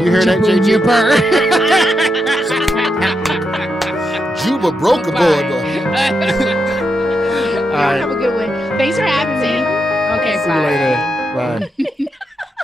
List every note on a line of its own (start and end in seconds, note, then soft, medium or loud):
0.06 2.93 A2 medium
0.06 2.50 A4 medium
0.31 0.72 A3 soft
0.57 0.97 E3 soft
0.82 1.21 C#4 soft
1.07 1.45 E4 soft
1.31 1.69 C#4 soft
1.53 1.92 E4 soft
1.78 2.16 C#4 soft
2.00 2.39 E4 soft
2.24 2.63 C#4 soft
2.48 2.88 E3 soft
2.48 3.01 G#4 medium
2.73 2.97 A3 soft
2.97 5.82 F#2 medium
2.97 3.47 A4 medium
3.22 3.61 D#3 soft
3.45 3.85 F#3 soft
3.45 3.97 C#5 medium
3.70 4.09 D#4 soft
3.93 4.32 F#3 soft
3.93 4.64 D#5 medium
4.19 4.57 F#4 soft
4.41 4.80 D#4 soft
4.66 5.05 F#3 soft
4.90 5.29 D#4 soft
4.90 5.87 C#5 medium
5.13 5.52 F#3 soft
5.38 5.77 D#4 soft
5.63 5.87 D#3 soft
5.85 8.66 G2 medium
5.85 6.83 C5 medium
6.10 6.48 G3 soft
6.32 6.71 A#3 soft
6.56 6.95 C#4 soft
6.80 7.19 E4 medium
6.80 7.78 A#4 medium
7.05 7.43 C#4 soft
7.29 7.67 A#3 soft
7.52 7.90 G3 soft
7.75 8.14 A#3 soft
7.75 8.02 G4 medium
7.99 8.37 E4 soft
7.99 8.24 G#4 medium
8.23 8.61 C#4 soft
8.23 8.47 A#4 medium
8.47 8.71 G3 soft
8.47 8.72 C#5 medium
8.70 11.59 G#2 medium
8.70 9.19 C5 medium
8.94 9.32 D#3 soft
9.17 9.56 G#3 soft
9.17 10.70 D#5 medium
9.40 9.80 C4 soft
9.66 10.07 D#4 soft
9.91 10.34 G#4 soft
10.18 10.60 C5 soft
10.44 10.85 G#4 soft
10.68 11.09 C5 soft
10.68 11.39 G#5 medium
10.94 11.33 D#4 soft
11.18 11.57 C4 soft
11.43 11.59 D#3 soft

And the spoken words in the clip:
You hear that, Jaboo, JG? Juba broke a boy, boy. Y'all All right. have a good one. Thanks for having me. Too. Okay, See you bye. later. Bye.